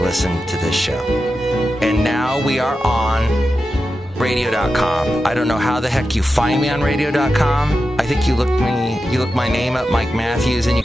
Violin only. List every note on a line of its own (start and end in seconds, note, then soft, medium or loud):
0.03 0.46 A4 medium
0.47 0.92 A4 medium
0.91 1.35 B4 medium
1.37 1.77 B4 medium
1.81 1.95 C#5 medium
1.97 2.10 D#5 medium
2.25 2.57 E5 medium
2.61 2.71 B4 medium
2.69 3.29 C#5 medium
3.30 3.55 B4 medium
3.58 3.98 A4 medium
4.20 4.49 B4 medium
4.47 4.58 C#5 medium
4.58 4.65 C#5 medium
4.63 5.34 D#5 medium
6.39 6.56 G#5 medium
6.54 6.72 E5 medium
6.71 6.87 B4 medium
6.86 7.13 G#4 medium
7.12 7.31 A4 medium
7.29 7.55 B4 medium
7.56 7.74 A4 medium
7.72 7.99 F#4 medium
8.00 8.18 A4 medium
8.17 8.43 G#4 medium
8.43 8.62 F#4 medium
8.61 8.88 G4 medium
8.88 9.07 G#4 medium
9.06 9.32 A4 medium
9.34 9.51 C#5 medium
9.50 9.76 D#5 medium
9.78 9.95 B4 loud
9.94 10.21 A4 medium
10.22 10.39 A#4 medium
10.38 10.64 B4 medium
10.64 10.81 C#5 medium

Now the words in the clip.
listen to this show. And now we are on radio.com. I don't know how the heck you find me on radio.com. I think you look me you look my name up Mike Matthews and you